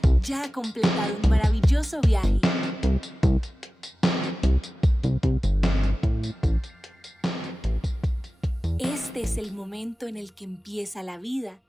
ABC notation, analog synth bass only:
X:1
M:4/4
L:1/16
Q:1/4=75
K:C
V:1 name="Analog synth bass" clef=bass
C,, z4 z C,, z4 G,,, z2 C,, z | C,, z4 z C,, z2 C,, C,, G,,,2 z A,, z | A,,, z4 z A,,, z4 E,, z2 A,,, z |]